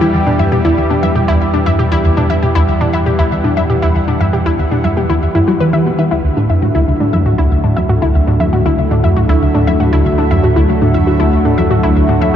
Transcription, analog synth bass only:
0.01 E2
0.14 E2
0.27 B2
0.39 G2
0.52 B2
0.65 E2
0.78 E2
0.90 B2
1.03 G2
1.16 B2
1.28 E2
1.41 E2
1.54 B2
1.67 G2
1.79 B2
1.92 E2
2.05 E2
2.17 B2
2.30 G2
2.43 B2
2.56 E2
2.68 E2
2.81 B2
2.94 G2
3.06 B2
3.19 E2
3.32 E2
3.44 B2
3.57 G2
3.70 B2
3.83 E2
3.95 E2
4.08 B2
4.20 G2
4.33 B2
4.46 E2
4.59 E2
4.71 B2
4.84 G2
4.97 B2
5.09 E2
5.22 E2
5.35 G2
5.48 G3
5.61 E3
5.73 E3
5.86 B2
5.99 E3
6.11 D2
6.24 D2
6.37 A2
6.50 F#2
6.62 A2
6.75 D2
6.88 D2
7.00 A2
7.13 F#2
7.26 A2
7.39 D2
7.51 D2
7.64 A2
7.77 F#2
7.89 A2
8.02 D2
8.15 D2
8.27 A2
8.40 F#2
8.53 A2
8.66 D2
8.78 D2
8.91 A2
9.04 F#2
9.17 A2
9.29 D2
9.42 D2
9.55 A2
9.67 F#2
9.80 A2
9.93 D2
10.05 D2
10.18 A2
10.31 F#2
10.44 A2
10.56 D2
10.69 D2
10.82 A2
10.95 F#2
11.07 A2
11.20 D2
11.33 D2
11.45 A2
11.58 F#2
11.71 A2
11.83 D2
11.96 D2
12.09 A2
12.21 F#2

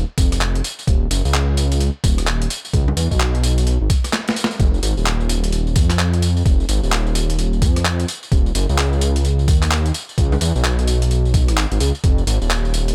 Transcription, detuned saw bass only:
0.18 F1
0.87 D#1
1.11 F#1
1.25 C#2
2.04 D#1
2.73 C#2
2.97 E2
3.11 B1
3.67 B1
3.81 G#1
4.60 F1
4.83 G#1
4.97 D#1
5.76 F2
6.46 F1
6.69 G#1
6.83 D#1
7.62 F2
8.32 D#1
8.55 F#1
8.69 C#2
9.48 D#2
10.18 C#2
10.41 E2
10.55 B1
11.48 G#1
11.72 G#1
11.80 C#2
12.04 F1
12.27 G#1
12.41 D#1

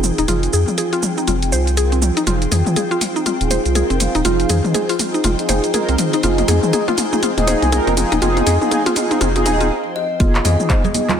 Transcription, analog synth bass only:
Already playing: F1
0.18 D#1
0.28 F1
0.53 F2
1.28 F1
1.52 C2
2.27 F1
2.52 F2
3.41 D#1
3.65 C2
3.90 F1
4.15 D#1
4.25 F1
4.49 F2
5.24 F1
5.49 F1
5.89 C2
6.23 F1
6.48 F2
7.37 D#1
7.62 C2
7.87 F1
8.12 D#1
8.22 F1
8.46 F2
9.21 F1
9.46 D#1
10.20 F1
10.45 F2

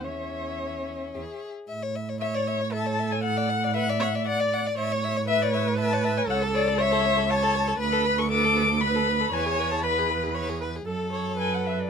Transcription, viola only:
0.05 C#5
2.22 C#5
2.73 A4
3.75 B4
4.00 C#5
4.26 D5
4.78 C#5
5.28 B4
6.28 A4
6.78 C#5
7.29 C#5
7.81 B4
8.31 A4
8.82 B4
9.33 C#5
9.84 B4
10.35 C#5
10.61 B4
10.86 A4
11.13 C#5
11.38 B4

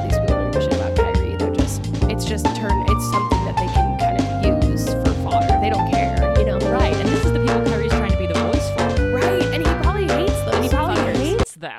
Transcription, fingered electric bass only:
0.10 A1
0.29 A#1
0.53 D2
0.71 F2
1.15 F2
1.58 G1
1.83 A1
2.02 A#1
2.26 D#2
2.45 A#2
2.88 A#2
3.32 A1
3.57 A#1
3.76 C2
4.00 A#1
4.19 G1
4.62 A1
4.88 A#1
5.06 F1
5.31 G1
5.49 F1
5.75 A1
5.93 C2
6.36 C2
6.80 G1
7.05 A1
7.24 A#1
7.67 D2
8.09 F2
8.54 G1
8.79 F1
8.97 G1
9.41 A1
9.66 B1
9.84 D2
10.28 G1
10.53 F1
10.72 G1
11.15 A#1

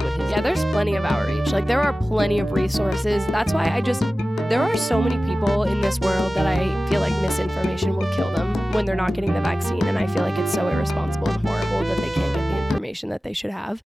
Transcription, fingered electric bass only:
Already playing: C2
0.55 D#2
1.10 D2
2.01 A1
2.55 C2
3.46 G2
4.01 A2
4.92 D#2
5.47 C2
6.37 C2
6.91 D2
7.82 F#2
8.36 A#1
9.26 F2
9.81 G2
10.71 D2
11.26 A1
12.16 C#2
12.70 D2

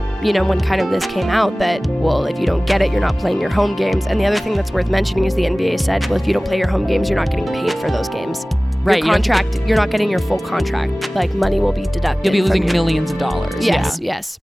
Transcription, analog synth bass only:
Already playing: G1
0.19 D2
0.39 D2
1.84 C2
2.47 A#1
3.93 C2
4.77 A1
5.18 A#1
5.80 C#2
6.43 A#1
6.64 A#1
6.85 C2
7.06 G1
8.51 C2
9.14 A#1
10.60 C2
11.43 E1
11.85 F1
12.47 A1
13.10 F1
13.30 F1
13.52 C2
13.73 C2

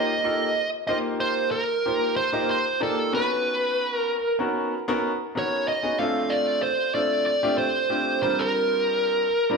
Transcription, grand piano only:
Already playing: A#3 D#4 F4 G4 C5
0.24 A#3 D#4 F4 G4 A4
0.57 G4 C5
0.88 A#3 D#4 F4 G4 C5
1.85 A#3 D#4 F4 G4 C5
2.32 A#3 D#4 F4 G4 D#5
2.66 G4 D#5
2.80 A#3 D#4 F4 G4 D5
3.12 B3 C#4 D#4 F#4 B4
4.39 B3 C#4 D#4 F#4 A#4
4.88 B3 C#4 D#4 F#4 A#4
5.21 F#4 A#4
5.35 B3 C#4 D#4 F#4 A#4
5.83 B3 C#4 D#4 F#4 G#4
5.98 A3 C4 D4 F4 A4
6.94 A3 C4 D4 F4 A4
7.43 A3 C4 D4 F4 G4
7.75 F4 C5
7.89 A3 C4 D4 F4 G4
8.22 G3 C4 D4 F4 A#4
9.50 G3 C4 D4 F4 A#4

